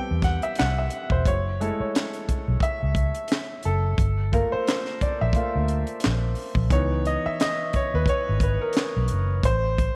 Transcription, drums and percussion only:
0.22 kick medium
0.22 snare soft
0.22 closed hi-hat medium
0.42 closed hi-hat medium
0.55 snare loud
0.55 closed hi-hat medium
0.60 clap medium
0.90 closed hi-hat medium
1.10 kick medium
1.25 kick loud
1.25 closed hi-hat medium
1.61 closed hi-hat medium
1.95 snare loud
1.95 clap medium
1.95 closed hi-hat medium
2.13 closed hi-hat soft
2.29 kick medium
2.29 closed hi-hat medium
2.60 kick medium
2.60 closed hi-hat medium
2.95 kick medium
2.95 closed hi-hat medium
3.15 closed hi-hat medium
3.28 snare loud
3.28 closed hi-hat medium
3.33 clap medium
3.63 closed hi-hat medium
3.98 kick loud
3.98 closed hi-hat medium
4.33 kick medium
4.33 closed hi-hat medium
4.67 snare loud
4.67 clap medium
4.67 closed hi-hat medium
4.85 snare soft
5.01 kick medium
5.01 closed hi-hat medium
5.33 kick medium
5.33 closed hi-hat medium
5.68 closed hi-hat medium
5.87 closed hi-hat medium
6.00 snare loud
6.00 closed hi-hat medium
6.05 clap medium
6.35 open hi-hat soft
6.55 kick medium
6.70 kick loud
6.70 closed hi-hat medium
7.05 closed hi-hat medium
7.40 snare loud
7.40 clap loud
7.40 closed hi-hat medium
7.73 kick medium
7.73 closed hi-hat medium
8.06 kick medium
8.06 closed hi-hat medium
8.40 kick medium
8.40 closed hi-hat medium
8.73 snare loud
8.73 closed hi-hat medium
8.77 clap medium
9.08 closed hi-hat medium
9.43 kick loud
9.43 closed hi-hat medium
9.78 kick medium
9.78 closed hi-hat medium

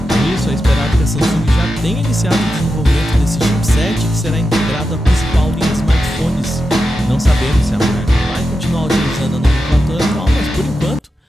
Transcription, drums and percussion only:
0.10 snare loud
0.10 open hi-hat medium
0.37 open hi-hat soft
0.64 kick medium
0.64 open hi-hat medium
0.92 kick medium
0.92 open hi-hat soft
1.21 snare loud
1.21 open hi-hat medium
1.47 kick medium
1.47 open hi-hat soft
1.76 open hi-hat medium
2.03 open hi-hat soft
2.30 snare loud
2.30 open hi-hat medium
2.59 open hi-hat soft
2.86 kick medium
2.86 open hi-hat medium
3.13 kick medium
3.13 open hi-hat soft
3.40 snare medium
3.40 open hi-hat medium
3.68 kick medium
3.68 open hi-hat medium
3.96 open hi-hat medium
4.25 open hi-hat soft
4.51 snare loud
4.51 open hi-hat medium
4.80 open hi-hat soft
5.06 kick loud
5.06 open hi-hat medium
5.34 kick medium
5.34 open hi-hat soft
5.60 snare medium
5.60 open hi-hat medium
5.88 kick medium
5.88 open hi-hat soft
6.16 open hi-hat medium
6.44 open hi-hat soft
6.71 snare loud
6.71 open hi-hat medium
6.99 open hi-hat soft
7.25 kick loud
7.25 open hi-hat medium
7.52 kick medium
7.52 open hi-hat soft
7.80 snare loud
7.80 open hi-hat medium
8.07 kick medium
8.07 open hi-hat medium
8.35 open hi-hat medium
8.62 open hi-hat medium
8.89 snare loud
8.89 open hi-hat medium
9.18 open hi-hat soft
9.44 kick loud
9.44 open hi-hat medium
9.72 kick medium
9.72 open hi-hat soft
9.99 snare medium
9.99 open hi-hat medium
10.27 kick medium
10.27 open hi-hat soft
10.54 open hi-hat medium
10.81 open hi-hat soft

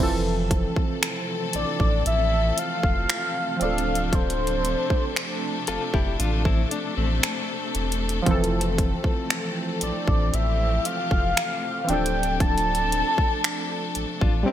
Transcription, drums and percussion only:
0.51 kick medium
0.51 closed hi-hat medium
0.76 kick medium
1.03 finger snap loud
1.03 closed hi-hat medium
1.53 closed hi-hat medium
1.80 kick medium
2.06 closed hi-hat medium
2.58 closed hi-hat medium
2.83 kick medium
3.09 finger snap loud
3.09 closed hi-hat medium
3.61 closed hi-hat medium
3.78 closed hi-hat medium
3.95 closed hi-hat medium
4.13 kick loud
4.13 closed hi-hat medium
4.30 closed hi-hat medium
4.47 closed hi-hat medium
4.65 closed hi-hat medium
4.90 kick medium
5.16 finger snap loud
5.16 closed hi-hat medium
5.67 closed hi-hat medium
5.94 kick medium
6.20 closed hi-hat medium
6.45 kick loud
6.71 closed hi-hat medium
7.23 finger snap loud
7.23 closed hi-hat medium
7.75 closed hi-hat medium
7.92 closed hi-hat medium
8.09 closed hi-hat medium
8.26 kick loud
8.26 closed hi-hat medium
8.44 closed hi-hat medium
8.61 closed hi-hat medium
8.78 kick medium
8.78 closed hi-hat medium
9.04 kick medium
9.30 finger snap loud
9.30 closed hi-hat medium
9.81 closed hi-hat medium
10.08 kick medium
10.34 closed hi-hat medium
10.85 closed hi-hat medium
11.11 kick medium
11.37 finger snap loud
11.37 closed hi-hat medium
11.89 closed hi-hat medium
12.06 closed hi-hat medium
12.23 closed hi-hat medium
12.40 kick loud
12.40 closed hi-hat medium
12.58 closed hi-hat soft
12.75 closed hi-hat medium
12.92 closed hi-hat medium
13.18 kick medium
13.44 finger snap loud
13.44 closed hi-hat medium
13.95 closed hi-hat medium
14.21 kick loud

